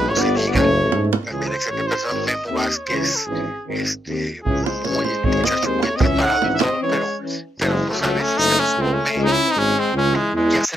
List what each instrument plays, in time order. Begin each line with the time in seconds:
Already playing: tuba B1, trumpet B4
0.00 alto saxophone G#3
0.08 alto saxophone A3, trumpet C#5, davul high
0.14 tuba G1, trombone B3, alto saxophone B3, euphonium D4, davul high
0.21 trumpet D5
0.37 alto saxophone A3, trumpet C#5
0.48 alto saxophone B3, trumpet D5
0.53 tuba F#1, trombone A3, alto saxophone A3, euphonium C#4, trumpet C#5, davul low
0.65 davul high
0.91 tuba G#2, trombone A3, euphonium C#4, davul high
1.05 davul high
1.13 davul high
1.23 davul high
1.30 tuba C#2, trombone E3, euphonium C#4, trumpet G#4
1.48 trumpet C5
1.70 tuba A1, trombone E3, euphonium C#4, trumpet C#5
1.87 trumpet C5
2.05 trumpet C#5
2.11 tuba G#1, trombone D#3, euphonium C4
2.28 trumpet D#5
2.47 tuba D#2, trombone D#3, euphonium C4, trumpet E5
2.57 trumpet D#5
2.76 trumpet C#5
2.86 tuba C#2, trumpet C5
2.91 trombone E3, euphonium C#4
2.95 trumpet C#5
3.16 trumpet A4
3.26 tuba G#1, trombone E3, euphonium C#4, trumpet G#4
3.67 tuba G#1, trombone D#3, euphonium C4
4.06 tuba D#2, trombone D#3, euphonium C4
4.43 tuba C#2, trombone E3, alto saxophone E3, euphonium C#4, trumpet G#4, davul low
4.64 alto saxophone G#3, trumpet C5, davul high
4.83 tuba A1, trombone E3, alto saxophone G#3, euphonium C#4, trumpet C#5, davul high
5.04 alto saxophone G#3, trumpet C5, davul high
5.23 tuba G#1, trombone D#3, alto saxophone G#3, euphonium C4, trumpet C#5, davul low
5.44 alto saxophone C4, trumpet D#5, davul high
5.63 tuba D#2, trombone D#3, alto saxophone G#3, euphonium C4, trumpet C5, davul high
5.83 alto saxophone A3, trumpet C#5, davul high
5.96 alto saxophone C4, trumpet D#5
6.01 tuba C#2, trombone E3, euphonium C#4, trumpet E5, davul low
6.06 alto saxophone C#4
6.23 trumpet F#5
6.28 alto saxophone D#4
6.41 tuba G#1, trombone E3, euphonium C#4, trumpet E5, davul high
6.47 alto saxophone C#4 D#4, trumpet F#5
6.54 alto saxophone C#4, trumpet E5
6.60 trumpet D#5, davul high
6.66 alto saxophone C4
6.81 trombone E3, euphonium C#4, trumpet C#5
6.87 alto saxophone G#3
7.21 trombone E3, euphonium C#4
7.59 tuba F#1, alto saxophone F#3, trumpet A3
7.64 alto saxophone E3 F#3, trumpet A3
7.72 alto saxophone E3, trumpet G#3
7.90 alto saxophone F#3, trumpet A3
7.98 tuba C#2, alto saxophone F#3, trumpet A3
8.19 alto saxophone A3, trumpet C#4
8.38 tuba F#1, alto saxophone A3, trumpet D#4
8.59 alto saxophone A3, trumpet C#4
8.77 tuba C#2, alto saxophone A3
8.81 trumpet C4
8.89 alto saxophone A3, trumpet C#4
9.09 alto saxophone A3
9.13 tuba C#2, trumpet C#4
9.19 alto saxophone G#3
9.24 trumpet D#4
9.28 alto saxophone C#4, trumpet E4
9.48 alto saxophone C4, trumpet D#4
9.55 tuba G#1, alto saxophone G#3, trumpet C#4
9.76 alto saxophone G#3, trumpet C4
9.94 tuba C#2, alto saxophone G#3, trumpet C#4
10.13 alto saxophone E3, trumpet G#3
10.33 tuba E2, alto saxophone E3, trumpet G#3